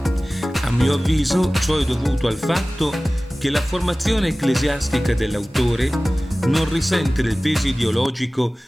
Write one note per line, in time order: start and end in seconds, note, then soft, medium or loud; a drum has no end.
0.00 0.22 C#2 loud
0.05 0.37 F#3 medium
0.05 0.37 C#4 medium
0.05 0.37 E4 medium
0.05 0.37 A#4 loud
0.05 kick loud
0.05 closed hi-hat medium
0.05 shaker medium
0.18 closed hi-hat medium
0.18 shaker medium
0.30 0.72 F#2 loud
0.30 open hi-hat medium
0.30 shaker medium
0.43 0.75 F#3 medium
0.43 0.75 C#4 medium
0.43 0.75 E4 medium
0.43 0.75 G#4 medium
0.43 closed hi-hat medium
0.43 shaker medium
0.55 kick loud
0.55 snare loud
0.55 clap loud
0.55 closed hi-hat medium
0.55 shaker medium
0.68 closed hi-hat medium
0.68 shaker medium
0.80 1.22 F#2 loud
0.80 1.23 F#3 medium
0.80 1.23 C#4 medium
0.80 1.23 E4 medium
0.80 1.23 A#4 loud
0.80 open hi-hat medium
0.80 shaker medium
0.93 closed hi-hat medium
0.93 shaker medium
1.05 kick loud
1.05 closed hi-hat medium
1.05 shaker medium
1.18 closed hi-hat medium
1.18 shaker medium
1.30 1.41 F#2 medium
1.30 1.94 F#3 medium
1.30 1.94 C#4 medium
1.30 1.94 E4 medium
1.30 1.94 C#5 medium
1.30 open hi-hat medium
1.30 shaker medium
1.43 1.74 F#2 loud
1.43 closed hi-hat medium
1.43 shaker medium
1.55 kick loud
1.55 snare medium
1.55 clap loud
1.55 closed hi-hat medium
1.55 shaker medium
1.68 closed hi-hat medium
1.68 shaker medium
1.80 2.01 C#2 loud
1.80 open hi-hat medium
1.80 shaker medium
1.93 closed hi-hat soft
1.93 shaker medium
2.05 2.37 E3 medium
2.05 2.37 C#4 medium
2.05 2.37 B4 medium
2.05 kick loud
2.05 closed hi-hat medium
2.05 shaker medium
2.18 closed hi-hat medium
2.18 shaker medium
2.30 2.72 C#2 medium
2.30 open hi-hat medium
2.30 shaker medium
2.43 2.85 E3 medium
2.43 2.85 C#4 medium
2.43 2.85 G#4 medium
2.43 closed hi-hat medium
2.43 shaker medium
2.55 kick loud
2.55 snare loud
2.55 clap loud
2.55 closed hi-hat medium
2.55 shaker medium
2.68 closed hi-hat soft
2.68 shaker soft
2.80 3.22 C#2 medium
2.80 open hi-hat medium
2.80 shaker medium
2.93 3.78 E3 medium
2.93 3.78 C#4 medium
2.93 3.78 B4 loud
2.93 clap medium
2.93 closed hi-hat medium
2.93 shaker medium
3.05 kick loud
3.05 closed hi-hat medium
3.05 shaker medium
3.18 closed hi-hat medium
3.18 shaker medium
3.30 3.72 C#2 medium
3.30 open hi-hat medium
3.30 shaker medium
3.43 closed hi-hat medium
3.43 shaker medium
3.55 kick loud
3.55 snare medium
3.55 clap loud
3.55 closed hi-hat medium
3.55 shaker medium
3.68 closed hi-hat medium
3.68 shaker medium
3.80 4.22 C#2 medium
3.80 open hi-hat medium
3.80 shaker medium
3.93 closed hi-hat soft
3.93 shaker medium
4.05 4.37 E3 medium
4.05 4.37 C#4 medium
4.05 4.37 B4 loud
4.05 kick loud
4.05 closed hi-hat medium
4.05 shaker medium
4.18 closed hi-hat medium
4.18 shaker medium
4.30 4.72 C#2 medium
4.30 open hi-hat medium
4.30 shaker medium
4.43 4.85 E3 medium
4.43 4.85 C#4 medium
4.43 4.85 B4 medium
4.43 closed hi-hat medium
4.43 shaker medium
4.55 kick loud
4.55 snare loud
4.55 clap loud
4.55 closed hi-hat medium
4.55 shaker medium
4.68 closed hi-hat soft
4.68 shaker soft
4.80 5.22 C#2 medium
4.80 open hi-hat medium
4.80 shaker medium
4.93 5.78 E3 medium
4.93 5.78 C#4 medium
4.93 5.78 B4 loud
4.93 clap medium
4.93 closed hi-hat medium
4.93 shaker medium
5.05 kick loud
5.05 closed hi-hat medium
5.05 shaker medium
5.18 closed hi-hat medium
5.18 shaker medium
5.30 5.72 C#2 medium
5.30 open hi-hat medium
5.30 shaker medium
5.43 closed hi-hat soft
5.43 shaker medium
5.55 kick loud
5.55 snare medium
5.55 clap loud
5.55 closed hi-hat medium
5.55 shaker medium
5.68 closed hi-hat medium
5.68 shaker medium
5.80 6.22 C#2 loud
5.80 open hi-hat medium
5.80 shaker medium
5.93 6.03 E3 medium
5.93 6.04 C#4 medium
5.93 6.04 D#4 loud
5.93 closed hi-hat soft
5.93 shaker medium
6.05 6.37 F#3 medium
6.05 6.37 E4 medium
6.05 6.37 A#4 loud
6.05 kick loud
6.05 closed hi-hat medium
6.05 shaker medium
6.18 closed hi-hat medium
6.18 shaker medium
6.30 6.72 F#2 medium
6.30 open hi-hat medium
6.30 shaker medium
6.43 6.85 F#3 medium
6.43 6.85 E4 medium
6.43 6.85 A#4 loud
6.43 closed hi-hat medium
6.43 shaker medium
6.55 kick loud
6.55 snare loud
6.55 clap loud
6.55 closed hi-hat medium
6.55 shaker medium
6.68 closed hi-hat soft
6.68 shaker soft
6.80 7.22 F#2 medium
6.80 open hi-hat medium
6.80 shaker medium
6.93 7.78 F#3 medium
6.93 7.78 E4 medium
6.93 7.78 G#4 loud
6.93 clap medium
6.93 closed hi-hat medium
6.93 shaker medium
7.05 kick loud
7.05 closed hi-hat medium
7.05 shaker medium
7.18 closed hi-hat medium
7.18 shaker medium
7.30 7.72 F#2 medium
7.30 open hi-hat medium
7.30 shaker medium
7.43 closed hi-hat soft
7.43 shaker medium
7.55 kick loud
7.55 snare medium
7.55 clap loud
7.55 closed hi-hat medium
7.55 shaker medium
7.68 closed hi-hat medium
7.68 shaker medium
7.80 8.06 F#2 medium
7.80 open hi-hat medium
7.80 shaker medium
7.93 closed hi-hat soft
7.93 shaker medium